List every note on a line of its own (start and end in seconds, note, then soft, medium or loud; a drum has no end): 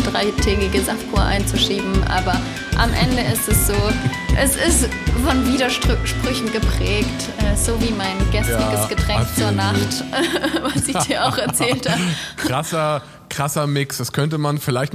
0.00 0.22 D3 medium
0.00 0.22 A3 medium
0.00 0.22 C4 medium
0.00 0.20 F#4 medium
0.00 0.38 D5 loud
0.21 0.37 A3 soft
0.21 0.38 C4 medium
0.21 0.38 F#4 medium
0.21 muted upright bass stroke medium
0.21 ride medium
0.38 0.82 D2 loud
0.38 0.61 D3 medium
0.38 0.61 A3 medium
0.38 0.61 C4 medium
0.38 0.59 F#4 medium
0.38 0.97 C5 medium
0.38 kick loud
0.38 ride medium
0.60 0.76 A3 soft
0.60 0.77 C4 medium
0.60 0.77 F#4 medium
0.60 ride medium
0.76 1.00 D3 medium
0.76 1.00 A3 medium
0.76 1.00 C4 medium
0.76 0.98 F#4 medium
0.76 snare loud
0.76 ride medium
0.99 1.15 A3 medium
0.99 1.16 C4 medium
0.99 1.16 F#4 medium
0.99 muted upright bass stroke medium
0.99 ride medium
1.15 1.60 A1 medium
1.15 1.39 D3 medium
1.15 1.39 A3 medium
1.15 1.38 C4 medium
1.15 1.36 F#4 medium
1.15 kick loud
1.15 ride medium
1.37 1.53 A3 soft
1.37 1.54 C4 medium
1.37 1.54 F#4 medium
1.37 ride medium
1.54 1.78 D3 medium
1.54 1.78 A3 loud
1.54 1.78 C4 loud
1.54 1.77 F#4 loud
1.54 snare loud
1.54 ride medium
1.78 1.94 A3 soft
1.78 1.95 C4 soft
1.78 1.94 F#4 medium
1.78 1.94 B4 medium
1.78 muted upright bass stroke medium
1.78 ride medium
1.93 2.38 A1 loud
1.93 2.17 A2 medium
1.93 2.17 E3 medium
1.93 2.18 G3 medium
1.93 2.17 C#4 medium
1.93 2.15 G4 medium
1.93 2.00 C#5 medium
1.93 kick loud
1.93 ride medium
2.16 2.33 G3 soft
2.16 2.33 C#4 soft
2.16 2.33 G4 medium
2.16 2.34 F#5 loud
2.16 ride medium
2.33 2.56 A2 medium
2.33 2.56 E3 medium
2.33 2.57 G3 loud
2.33 2.56 C#4 medium
2.33 2.55 G4 loud
2.33 2.56 E5 medium
2.33 snare loud
2.33 ride loud
2.56 2.72 G3 soft
2.56 2.73 C#4 medium
2.56 2.72 G4 medium
2.56 2.95 G5 medium
2.56 muted upright bass stroke medium
2.56 ride medium
2.72 3.16 E1 medium
2.72 2.95 E3 medium
2.72 2.96 G3 medium
2.72 2.95 C#4 medium
2.72 2.93 G4 medium
2.72 kick loud
2.72 ride medium
2.95 3.10 G3 soft
2.95 3.11 C#4 soft
2.95 3.11 G4 medium
2.95 ride medium
3.10 3.34 A2 medium
3.10 3.34 E3 loud
3.10 3.35 G3 medium
3.10 3.35 C#4 medium
3.10 3.33 G4 loud
3.10 snare loud
3.10 ride medium
3.34 3.51 G3 soft
3.34 3.51 C#4 medium
3.34 3.50 G4 medium
3.34 muted upright bass stroke medium
3.34 ride medium
3.38 3.53 C#5 medium
3.50 3.94 G1 loud
3.50 3.73 G2 medium
3.50 3.74 D3 medium
3.50 3.74 F3 medium
3.50 3.74 G3 medium
3.50 3.74 B3 medium
3.50 3.73 G4 medium
3.50 3.74 F5 medium
3.50 kick loud
3.50 ride medium
3.74 3.90 F3 medium
3.74 3.91 G3 medium
3.74 3.90 B3 medium
3.74 3.90 G4 medium
3.74 3.79 A5 loud
3.74 ride medium
3.89 4.13 G2 medium
3.89 4.13 D3 medium
3.89 4.14 F3 medium
3.89 4.14 G3 medium
3.89 4.14 B3 medium
3.89 4.13 G4 loud
3.89 4.12 G5 loud
3.89 snare loud
3.89 ride medium
4.13 4.30 B3 medium
4.13 4.29 G4 medium
4.13 4.49 B5 loud
4.13 muted upright bass stroke medium
4.13 ride medium
4.17 4.28 F3 soft
4.17 4.29 G3 medium
4.29 4.49 B1 medium
4.29 4.52 F3 medium
4.29 4.53 G3 medium
4.29 4.52 B3 medium
4.29 4.51 G4 medium
4.29 kick loud
4.29 ride medium
4.52 4.68 F3 soft
4.52 4.69 G3 medium
4.52 4.69 B3 medium
4.52 4.68 G4 medium
4.52 muted upright bass stroke medium
4.52 ride medium
4.68 4.87 C2 medium
4.68 4.91 G2 loud
4.68 4.92 D3 medium
4.68 4.92 F3 loud
4.68 4.92 G3 medium
4.68 4.91 B3 loud
4.68 4.90 G4 loud
4.68 snare loud
4.68 ride medium
4.91 5.06 F3 soft
4.91 5.07 G3 medium
4.91 5.07 B3 medium
4.91 5.07 G4 medium
4.91 5.06 B4 medium
4.91 muted upright bass stroke medium
4.91 ride medium
5.06 5.50 D2 loud
5.06 5.30 D3 medium
5.06 5.30 A3 medium
5.06 5.30 C4 medium
5.06 5.28 F#4 medium
5.06 5.31 C5 loud
5.06 kick loud
5.06 ride medium
5.29 5.45 A3 soft
5.29 5.46 C4 medium
5.29 5.46 F#4 medium
5.29 5.68 E5 loud
5.29 ride medium
5.45 5.69 D3 medium
5.45 5.69 A3 medium
5.45 5.69 C4 medium
5.45 5.67 F#4 medium
5.45 snare loud
5.45 ride medium
5.68 5.85 A3 soft
5.68 5.86 C4 soft
5.68 5.85 F#4 medium
5.68 5.83 D5 medium
5.68 muted upright bass stroke medium
5.68 ride medium
5.83 6.28 A1 medium
5.83 6.08 D3 medium
5.83 6.09 A3 medium
5.83 6.09 C4 medium
5.83 6.24 E5 loud
5.83 kick loud
5.83 ride medium
5.88 6.07 F#4 medium
6.08 6.24 A3 soft
6.08 6.24 C4 medium
6.08 6.24 F#4 medium
6.08 ride medium
6.24 6.47 D3 medium
6.24 6.48 A3 medium
6.24 6.48 C4 medium
6.24 6.46 F#4 medium
6.24 6.47 D5 medium
6.24 snare loud
6.24 ride medium
6.46 6.64 C4 medium
6.46 6.63 F#4 medium
6.46 7.77 C#5 medium
6.46 muted upright bass stroke medium
6.46 ride medium
6.51 6.64 A3 soft
6.62 7.06 A1 loud
6.62 6.86 A2 medium
6.62 6.87 E3 medium
6.62 6.87 G3 medium
6.62 6.87 C#4 medium
6.62 6.85 E4 medium
6.62 kick loud
6.62 ride medium
6.86 7.02 G3 medium
6.86 7.03 C#4 soft
6.86 7.02 E4 medium
6.86 ride medium
7.01 7.25 A2 medium
7.01 7.26 E3 loud
7.01 7.26 G3 loud
7.01 7.26 C#4 loud
7.01 7.23 E4 loud
7.01 snare loud
7.01 ride medium
7.25 7.41 G3 medium
7.25 7.42 C#4 medium
7.25 7.41 E4 medium
7.25 muted upright bass stroke medium
7.25 ride medium
7.40 7.85 E1 loud
7.40 7.64 E3 medium
7.40 7.65 G3 medium
7.40 7.65 C#4 medium
7.40 7.63 E4 medium
7.40 kick loud
7.40 ride medium
7.64 7.80 G3 soft
7.64 7.80 C#4 medium
7.64 7.80 E4 medium
7.64 ride medium
7.80 8.03 A2 medium
7.80 8.04 E3 loud
7.80 8.04 G3 loud
7.80 8.04 C#4 medium
7.80 8.02 E4 loud
7.80 snare loud
7.80 ride medium
8.04 8.20 G3 soft
8.04 8.21 C#4 medium
8.04 8.20 E4 medium
8.04 8.21 A4 medium
8.04 muted upright bass stroke medium
8.04 ride medium
8.20 8.63 A1 medium
8.20 8.43 A2 medium
8.20 8.44 E3 medium
8.20 8.44 G3 medium
8.20 8.43 C#4 medium
8.20 8.42 E4 medium
8.20 8.41 C#5 medium
8.20 kick loud
8.20 closed hi-hat medium
8.42 8.60 C#4 medium
8.42 8.59 E4 medium
8.42 8.57 F#5 loud
8.42 closed hi-hat medium
8.46 8.60 G3 soft
8.57 8.82 E3 medium
8.57 8.83 G3 medium
8.57 8.96 E5 loud
8.57 snare loud
8.57 closed hi-hat medium
8.61 8.83 C#4 medium
8.61 8.81 E4 medium
8.82 8.99 G3 soft
8.82 8.99 C#4 medium
8.82 8.98 E4 medium
8.82 muted upright bass stroke medium
8.82 closed hi-hat medium
8.97 9.42 E2 medium
8.97 9.22 A2 medium
8.97 9.22 E3 medium
8.97 9.22 G3 medium
8.97 9.22 C#4 loud
8.97 9.21 E4 medium
8.97 9.56 E5 medium
8.97 kick loud
8.97 closed hi-hat loud
9.21 9.38 C#4 soft
9.21 9.38 E4 medium
9.21 closed hi-hat medium
9.26 9.37 G3 soft
9.37 9.60 E3 medium
9.37 9.61 G3 medium
9.37 9.60 C#4 medium
9.37 9.59 E4 medium
9.37 snare loud
9.37 closed hi-hat medium
9.60 9.78 G3 soft
9.60 9.77 C#4 medium
9.60 9.76 E4 medium
9.60 muted upright bass stroke medium
9.60 closed hi-hat medium
9.74 12.87 D2 medium
9.74 13.24 D3 medium
9.74 13.27 F#3 medium
9.74 12.85 F#5 medium
9.74 snare loud
9.74 open hi-hat medium
9.79 13.32 B3 medium
9.79 13.29 C4 medium
9.84 13.34 E4 medium